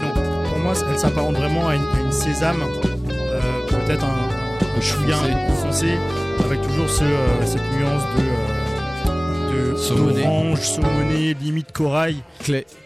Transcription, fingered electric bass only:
0.00 0.14 A2 medium
0.16 1.03 E2 medium
1.04 1.91 D2 medium
1.94 2.80 C#2 medium
2.83 3.69 B1 medium
3.71 4.57 A1 medium
4.60 5.47 G1 medium
5.48 6.35 F#1 medium
6.37 7.24 G1 medium
7.27 8.13 A1 medium
8.16 9.02 C#2 medium
9.05 9.91 E2 medium
9.94 10.80 G#2 medium
10.82 11.10 A1 medium

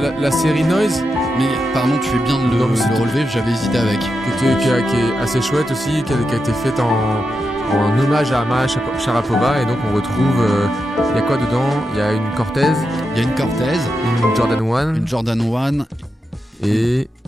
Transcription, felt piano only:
0.00 2.76 A1 soft
0.32 1.65 E2 soft
0.32 1.11 B5 medium
1.14 2.75 C4 soft
1.14 2.76 E4 soft
1.14 2.76 C5 soft
1.14 2.76 A5 medium
2.80 6.04 C2 soft
2.80 4.40 G5 medium
3.62 4.93 G2 soft
4.44 6.05 G3 soft
4.44 6.04 C4 soft
4.44 6.04 E4 soft
4.44 6.05 E5 soft
6.09 9.30 D2 soft
6.89 8.20 A2 soft
6.89 7.67 A5 medium
7.70 9.30 A3 soft
7.70 9.30 D4 soft
7.70 9.30 G4 soft
7.70 9.29 G5 medium
9.33 12.58 B1 soft
9.33 10.92 F#5 medium
10.16 11.46 F#2 soft
10.97 12.58 B3 soft
10.97 12.58 D4 soft
10.97 12.59 A4 soft
10.97 12.58 E5 medium
12.62 14.59 A1 soft
12.62 14.20 A5 medium
13.43 14.59 E2 soft
14.23 14.59 C4 soft
14.23 14.59 E4 soft
14.23 14.59 A4 soft
14.23 14.59 C6 medium

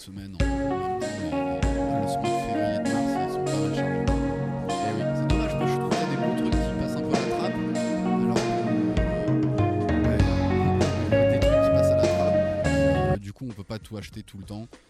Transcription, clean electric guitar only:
0.40 0.71 C#4 medium
0.71 1.01 F#4 medium
1.02 1.32 D#4 medium
1.32 1.62 C#4 medium
1.63 2.24 C#4 medium
2.24 2.54 F4 medium
2.55 2.85 D#4 medium
2.85 3.16 C#4 medium
3.15 3.46 F#4 medium
3.46 3.77 D#4 medium
3.77 4.06 C#4 medium
4.07 4.69 C#4 medium
4.69 4.99 F4 medium
5.00 5.29 D#4 medium
5.30 5.61 D#4 medium
5.61 5.91 F#4 medium
5.91 6.22 F4 medium
6.22 6.51 D#4 medium
6.52 7.13 D#4 medium
7.13 7.44 F4 medium
7.44 7.74 D#4 medium
7.75 8.06 D#4 medium
8.06 8.36 F#4 medium
8.36 8.67 F4 medium
8.67 8.96 D#4 medium
8.97 9.59 D#4 medium
9.58 9.89 F4 medium
9.89 10.19 D#4 medium
10.19 10.50 C#4 medium
10.50 10.81 F#4 medium
10.81 11.11 D#4 medium
11.12 11.40 C#4 medium
11.41 12.03 C#4 medium
12.03 12.34 F4 medium
12.34 12.64 D#4 medium
12.64 12.95 C#4 medium
12.95 13.15 F#4 medium

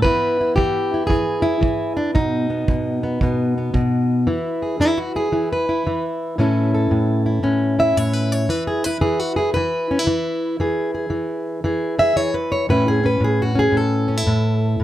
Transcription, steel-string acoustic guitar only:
0.02 0.56 E3 medium
0.02 2.50 B3 soft
0.02 0.40 E4 medium
0.02 0.55 B4 medium
0.41 0.93 E4 soft
0.56 1.08 E3 medium
0.56 1.06 G4 medium
0.94 1.41 E4 soft
1.07 1.60 E3 medium
1.07 1.96 G#4 medium
1.42 1.96 E4 medium
1.61 2.15 E3 medium
1.97 2.14 D4 medium
2.15 2.67 B2 medium
2.15 4.27 D#4 medium
2.50 3.02 B3 soft
2.68 3.21 B2 medium
3.03 3.22 B3 soft
3.22 3.73 B2 medium
3.22 3.57 B3 soft
3.58 4.26 B3 soft
3.74 4.27 B2 medium
4.27 4.79 E3 medium
4.27 4.80 E4 soft
4.62 4.97 G#4 soft
4.80 5.32 E3 medium
4.80 4.98 E4 medium
4.98 5.15 F#4 medium
5.16 5.32 E4 soft
5.16 5.51 G#4 medium
5.32 5.86 E3 medium
5.32 5.69 E4 soft
5.53 6.04 B4 medium
5.69 6.40 E4 soft
5.87 6.38 E3 medium
6.38 6.90 A2 medium
6.38 8.49 E3 soft
6.38 7.42 C#4 soft
6.38 7.26 E4 medium
6.38 6.73 A4 medium
6.74 7.97 A4 soft
6.91 7.42 A2 medium
7.26 7.79 E4 soft
7.43 7.96 A2 medium
7.43 8.47 C#4 soft
7.79 8.86 E4 soft
7.79 7.97 E5 medium
7.97 8.47 A2 medium
7.97 8.13 C#5 medium
8.13 8.32 B4 medium
8.32 8.50 C#5 medium
8.49 9.01 E3 medium
8.49 8.67 B4 medium
8.67 8.84 G#4 medium
8.84 9.38 E4 soft
8.84 9.01 B4 medium
9.01 9.56 E3 medium
9.01 9.20 G#4 medium
9.20 9.36 F#4 medium
9.36 9.91 E4 soft
9.36 9.54 G#4 medium
9.54 10.07 E3 medium
9.54 11.12 B4 loud
9.91 9.99 C#4 soft
9.99 10.60 E4 soft
10.07 10.59 E3 medium
10.60 11.10 E3 medium
10.60 10.93 G#4 medium
10.95 11.64 G#4 soft
11.10 11.64 E3 medium
11.64 12.16 E3 medium
11.64 11.97 G#4 medium
11.99 12.34 G#4 soft
11.99 12.17 E5 loud
12.16 12.70 E3 medium
12.16 12.34 C#5 medium
12.34 12.52 B4 medium
12.52 12.69 C#5 medium
12.69 13.20 A2 medium
12.69 14.83 E3 soft
12.69 13.03 C#4 medium
12.69 12.88 E4 medium
12.69 12.87 B4 medium
12.88 13.05 G#4 medium
13.03 13.55 C#4 soft
13.03 13.22 B4 medium
13.20 13.72 A2 medium
13.24 13.41 G#4 medium
13.42 13.58 F#4 medium
13.55 14.07 C#4 soft
13.55 13.75 G#4 medium
13.72 14.25 A2 medium
13.77 14.83 A4 medium
14.08 14.17 C#4 soft
14.17 14.79 E4 soft
14.27 14.77 A2 medium
14.80 14.83 A2 medium

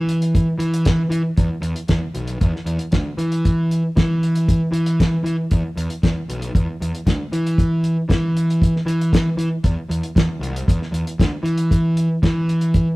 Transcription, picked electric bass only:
0.00 0.46 E3 medium
0.58 1.02 E3 medium
1.10 1.21 E3 medium
1.38 1.48 E2 medium
1.61 1.73 E2 medium
1.89 1.99 E2 medium
2.14 2.36 B1 medium
2.40 2.51 E2 medium
2.65 2.77 E2 medium
2.92 3.03 D2 medium
3.17 3.82 E3 medium
3.96 4.60 E3 medium
4.72 5.15 E3 medium
5.24 5.35 E3 medium
5.51 5.62 E2 medium
5.77 5.87 E2 medium
6.03 6.13 E2 medium
6.29 6.50 B1 medium
6.55 6.65 E2 medium
6.81 6.91 E2 medium
7.06 7.17 D2 medium
7.32 7.96 E3 medium
8.09 8.72 E3 medium
8.86 9.28 E3 medium
9.37 9.48 E3 medium
9.64 9.74 E2 loud
9.89 10.00 E2 medium
10.16 10.26 E2 medium
10.40 10.62 C2 medium
10.68 10.78 E2 medium
10.92 11.03 E2 medium
11.19 11.29 D2 medium
11.43 12.07 E3 medium
12.23 12.86 E3 medium

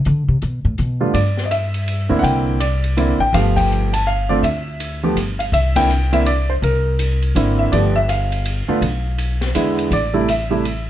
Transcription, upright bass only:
0.06 0.28 D3 loud
0.28 0.41 C3 medium
0.43 0.64 B2 medium
0.65 0.78 A2 medium
0.79 1.06 B2 medium
1.14 2.06 G2 medium
2.10 2.22 D2 medium
2.23 3.15 C2 medium
3.19 3.32 A1 medium
3.33 4.39 G1 medium
4.43 5.12 D2 medium
5.16 5.50 G1 medium
5.52 6.58 C2 medium
6.62 7.32 C2 medium
7.35 7.69 G#1 medium
7.73 8.65 G1 medium
8.69 muted upright bass stroke soft
8.81 9.51 B1 medium
9.55 9.89 E2 medium
9.91 10.90 A1 medium

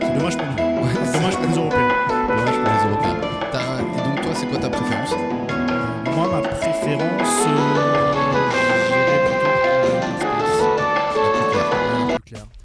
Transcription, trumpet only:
1.72 2.11 B4 loud
2.10 2.28 A4 medium
2.28 2.49 B4 medium
2.47 3.23 A4 medium
7.21 7.41 G#4 medium
7.39 7.61 A4 medium
7.59 7.79 B4 medium
7.77 8.14 D5 loud
8.15 8.32 C#5 medium
8.34 8.51 B4 loud
8.53 8.87 C5 medium
8.91 9.25 C5 loud
9.29 9.99 C5 loud
10.23 10.43 G#4 medium
10.41 10.62 A4 medium
10.60 10.77 B4 medium
10.78 11.18 D5 medium
11.16 11.53 C#5 loud
11.55 11.74 D5 medium
11.73 12.10 B4 medium
12.12 12.17 B4 medium

